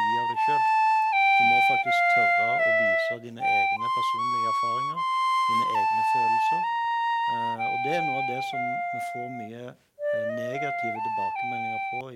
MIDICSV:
0, 0, Header, 1, 2, 480
1, 0, Start_track
1, 0, Tempo, 780234
1, 213, Time_signature, 3, 2, 24, 8
1, 689, Tempo, 734394
1, 1649, Tempo, 807537
1, 2129, Tempo, 774194
1, 3569, Tempo, 882353
1, 4049, Tempo, 949367
1, 5489, Tempo, 1060071
1, 5969, Tempo, 834492
1, 6449, Tempo, 770218
1, 6862, End_track
2, 0, Start_track
2, 0, Title_t, "Flute"
2, 0, Program_c, 0, 73
2, 0, Note_on_c, 0, 82, 97
2, 212, Note_off_c, 0, 82, 0
2, 217, Note_on_c, 0, 81, 111
2, 694, Note_on_c, 0, 79, 105
2, 703, Note_off_c, 0, 81, 0
2, 1162, Note_off_c, 0, 79, 0
2, 1166, Note_on_c, 0, 77, 112
2, 1650, Note_on_c, 0, 76, 98
2, 1659, Note_off_c, 0, 77, 0
2, 1964, Note_off_c, 0, 76, 0
2, 2134, Note_on_c, 0, 79, 94
2, 2355, Note_off_c, 0, 79, 0
2, 2370, Note_on_c, 0, 84, 99
2, 2619, Note_on_c, 0, 85, 96
2, 2628, Note_off_c, 0, 84, 0
2, 3087, Note_off_c, 0, 85, 0
2, 3095, Note_on_c, 0, 84, 105
2, 3585, Note_on_c, 0, 81, 93
2, 3593, Note_off_c, 0, 84, 0
2, 4067, Note_on_c, 0, 82, 91
2, 4075, Note_off_c, 0, 81, 0
2, 4541, Note_off_c, 0, 82, 0
2, 4544, Note_on_c, 0, 79, 79
2, 5025, Note_on_c, 0, 77, 60
2, 5032, Note_off_c, 0, 79, 0
2, 5492, Note_off_c, 0, 77, 0
2, 5735, Note_on_c, 0, 74, 66
2, 5872, Note_on_c, 0, 75, 65
2, 5878, Note_off_c, 0, 74, 0
2, 5986, Note_on_c, 0, 77, 67
2, 5994, Note_off_c, 0, 75, 0
2, 6226, Note_on_c, 0, 81, 78
2, 6235, Note_off_c, 0, 77, 0
2, 6457, Note_on_c, 0, 79, 64
2, 6466, Note_off_c, 0, 81, 0
2, 6862, Note_off_c, 0, 79, 0
2, 6862, End_track
0, 0, End_of_file